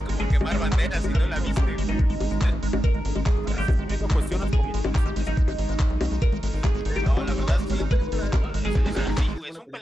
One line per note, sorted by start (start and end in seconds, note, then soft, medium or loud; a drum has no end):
0.00 9.38 G#3 loud
0.00 9.38 G#3 medium
0.00 2.86 C#4 medium
0.00 9.38 D#4 medium
0.00 9.38 A#5 medium
0.00 3.44 D#6 medium
0.09 0.17 G#1 loud
0.09 0.14 G#3 medium
0.09 open hi-hat loud
0.09 ride medium
0.20 0.27 G#1 medium
0.20 0.25 G#3 loud
0.20 1.06 G#4 medium
0.20 closed hi-hat medium
0.30 kick loud
0.30 open hi-hat medium
0.30 ride medium
0.41 0.48 G#1 medium
0.41 0.46 G#3 medium
0.41 closed hi-hat soft
0.41 high bongo medium
0.51 0.59 G#1 loud
0.51 0.57 G#3 loud
0.51 open hi-hat loud
0.51 ride medium
0.62 0.70 G#1 medium
0.62 closed hi-hat soft
0.73 0.78 G#3 medium
0.73 kick loud
0.73 clap loud
0.73 closed hi-hat soft
0.73 ride medium
0.83 0.91 G#1 medium
0.83 0.88 G#3 loud
0.83 closed hi-hat soft
0.94 1.01 G#1 loud
0.94 open hi-hat loud
0.94 ride medium
1.04 1.12 G#1 loud
1.04 1.09 G#3 medium
1.04 closed hi-hat soft
1.04 high bongo soft
1.15 1.20 G#3 loud
1.15 1.40 A#4 loud
1.15 kick loud
1.15 closed hi-hat medium
1.15 ride medium
1.25 1.33 G#1 medium
1.25 closed hi-hat soft
1.36 1.44 G#1 loud
1.36 1.41 G#3 medium
1.36 open hi-hat loud
1.36 ride medium
1.46 1.54 G#1 loud
1.46 1.52 G#3 loud
1.57 1.76 G4 loud
1.57 kick loud
1.57 clap loud
1.57 closed hi-hat medium
1.57 ride medium
1.57 high bongo medium
1.68 1.75 G#1 medium
1.68 1.73 G#3 medium
1.68 closed hi-hat soft
1.78 1.86 G#1 loud
1.78 1.83 G#3 loud
1.78 open hi-hat loud
1.78 ride medium
1.89 1.96 G#1 medium
1.89 2.75 D#4 medium
1.89 closed hi-hat medium
1.99 2.04 G#3 medium
1.99 kick loud
1.99 closed hi-hat soft
1.99 ride medium
2.10 2.17 G#1 medium
2.10 2.15 G#3 medium
2.10 open hi-hat medium
2.20 2.28 G#1 loud
2.20 open hi-hat loud
2.20 ride medium
2.20 high bongo soft
2.31 2.39 G#1 medium
2.31 2.39 G#3 medium
2.31 closed hi-hat medium
2.42 2.49 G#3 loud
2.42 kick loud
2.42 clap loud
2.42 closed hi-hat medium
2.52 2.60 G#1 medium
2.52 closed hi-hat soft
2.63 2.70 G#1 loud
2.63 2.68 G#3 medium
2.63 open hi-hat loud
2.63 ride medium
2.73 2.81 G#1 medium
2.73 2.78 G#3 medium
2.73 high bongo medium
2.84 2.89 G#3 loud
2.84 6.21 D#4 medium
2.84 3.09 A#4 loud
2.84 kick loud
2.84 closed hi-hat medium
2.84 ride medium
2.94 3.02 G#1 medium
2.94 3.00 G#3 medium
2.94 closed hi-hat soft
3.05 3.13 G#1 loud
3.05 open hi-hat loud
3.05 ride medium
3.15 3.23 G#1 loud
3.15 3.21 G#3 loud
3.15 closed hi-hat medium
3.15 high bongo soft
3.26 3.31 G#3 medium
3.26 3.45 G#4 loud
3.26 kick loud
3.26 clap loud
3.26 closed hi-hat soft
3.26 ride medium
3.37 3.44 G#1 medium
3.37 closed hi-hat soft
3.42 9.38 C#6 medium
3.47 3.55 G#1 loud
3.47 3.52 G#3 loud
3.47 open hi-hat loud
3.47 ride medium
3.58 3.65 G#1 medium
3.58 3.63 G#3 medium
3.58 4.44 G4 medium
3.58 closed hi-hat medium
3.68 kick loud
3.68 open hi-hat medium
3.68 ride medium
3.68 high bongo medium
3.79 3.86 G#1 medium
3.79 3.84 G#3 loud
3.79 closed hi-hat soft
3.89 3.97 G#1 loud
3.89 3.95 G#3 medium
3.89 open hi-hat loud
3.89 ride medium
4.00 4.08 G#1 medium
4.00 closed hi-hat medium
4.11 4.16 G#3 loud
4.11 kick loud
4.11 clap loud
4.11 closed hi-hat medium
4.21 4.29 G#1 medium
4.21 4.26 G#3 medium
4.21 closed hi-hat soft
4.32 4.39 G#1 loud
4.32 open hi-hat loud
4.32 ride medium
4.32 high bongo soft
4.42 4.50 G#1 medium
4.42 4.47 G#3 loud
4.42 closed hi-hat soft
4.53 4.58 G#3 medium
4.53 4.78 G#4 loud
4.53 kick loud
4.53 closed hi-hat medium
4.53 ride medium
4.63 4.71 G#1 medium
4.63 closed hi-hat soft
4.74 4.82 G#1 loud
4.74 4.79 G#3 loud
4.74 open hi-hat loud
4.74 ride medium
4.85 4.92 G#1 medium
4.85 4.90 G#3 medium
4.85 closed hi-hat medium
4.85 high bongo medium
4.95 5.14 G4 loud
4.95 kick loud
4.95 clap loud
4.95 closed hi-hat medium
4.95 ride medium
5.06 5.13 G#1 medium
5.06 5.11 G#3 loud
5.06 closed hi-hat soft
5.16 5.24 G#1 loud
5.16 5.21 G#3 medium
5.16 open hi-hat loud
5.16 ride medium
5.27 5.34 G#1 medium
5.27 6.13 D#4 loud
5.27 closed hi-hat medium
5.37 5.43 G#3 loud
5.37 kick loud
5.37 closed hi-hat medium
5.37 ride medium
5.48 5.56 G#1 medium
5.48 5.53 G#3 medium
5.48 open hi-hat medium
5.48 high bongo soft
5.58 5.66 G#1 loud
5.58 open hi-hat loud
5.58 ride medium
5.69 5.77 G#1 medium
5.69 5.74 G#3 loud
5.69 closed hi-hat medium
5.80 5.85 G#3 medium
5.80 kick loud
5.80 clap loud
5.80 closed hi-hat medium
5.80 ride medium
5.90 5.98 B1 medium
5.90 closed hi-hat soft
6.01 6.08 B1 loud
6.01 6.06 G#3 loud
6.01 open hi-hat loud
6.01 ride medium
6.01 high bongo medium
6.11 6.19 B1 medium
6.11 6.16 G#3 medium
6.11 closed hi-hat medium
6.22 9.38 D#4 medium
6.22 6.47 A#4 loud
6.22 kick loud
6.22 closed hi-hat medium
6.22 ride medium
6.32 6.40 G#1 medium
6.32 6.38 G#3 loud
6.32 closed hi-hat soft
6.43 6.51 G#1 loud
6.43 6.48 G#3 medium
6.43 open hi-hat loud
6.43 ride medium
6.53 6.61 G#1 medium
6.53 closed hi-hat medium
6.64 6.69 G#3 loud
6.64 6.83 G#4 loud
6.64 kick loud
6.64 clap loud
6.64 closed hi-hat medium
6.64 high bongo soft
6.75 6.82 G#1 medium
6.75 6.80 G#3 medium
6.75 closed hi-hat soft
6.85 6.93 G#1 loud
6.85 open hi-hat loud
6.85 ride medium
6.96 7.03 G#1 loud
6.96 7.01 G#3 loud
6.96 7.82 G4 medium
6.96 closed hi-hat medium
7.06 7.12 G#3 medium
7.06 kick loud
7.06 open hi-hat medium
7.06 ride medium
7.17 7.25 G#1 medium
7.17 closed hi-hat soft
7.17 high bongo medium
7.27 7.35 G#1 loud
7.27 7.33 G#3 loud
7.27 open hi-hat loud
7.27 ride medium
7.38 7.46 G#1 medium
7.38 7.43 G#3 medium
7.38 closed hi-hat medium
7.49 kick loud
7.49 clap loud
7.49 closed hi-hat medium
7.49 ride medium
7.59 7.67 G#1 medium
7.59 7.64 G#3 loud
7.59 closed hi-hat soft
7.70 7.77 G#1 loud
7.70 7.75 G#3 medium
7.70 open hi-hat loud
7.70 ride medium
7.80 7.88 G#1 loud
7.80 closed hi-hat medium
7.80 high bongo soft
7.91 7.96 G#3 loud
7.91 8.16 B4 loud
7.91 kick loud
7.91 closed hi-hat medium
7.91 ride medium
8.01 8.09 G#1 medium
8.01 8.07 G#3 medium
8.01 closed hi-hat soft
8.12 8.20 G#1 loud
8.12 open hi-hat loud
8.12 ride medium
8.22 8.30 G#1 medium
8.22 8.28 G#3 loud
8.22 closed hi-hat medium
8.33 8.38 G#3 medium
8.33 8.52 A#4 loud
8.33 kick loud
8.33 clap loud
8.33 closed hi-hat medium
8.33 ride medium
8.33 high bongo medium
8.44 8.51 G#1 medium
8.44 closed hi-hat soft
8.54 8.62 G#1 loud
8.54 8.59 G#3 loud
8.54 open hi-hat loud
8.54 ride medium
8.65 8.72 G#1 loud
8.65 8.70 G#3 medium
8.65 9.38 G#4 medium
8.65 closed hi-hat medium
8.75 kick loud
8.75 snare medium
8.75 closed hi-hat medium
8.75 ride medium
8.86 8.94 G#1 medium
8.86 8.91 G#3 loud
8.86 snare medium
8.86 open hi-hat medium
8.96 9.04 G#1 loud
8.96 9.19 D#4 medium
8.96 snare medium
8.96 open hi-hat loud
8.96 ride medium
8.96 high bongo soft
9.07 9.15 G#1 loud
9.07 snare medium
9.07 closed hi-hat medium
9.18 9.23 G3 medium
9.18 kick loud
9.18 snare medium
9.18 clap loud
9.18 closed hi-hat medium
9.18 ride medium
9.28 9.36 G#1 medium
9.28 9.33 G#3 loud
9.28 closed hi-hat soft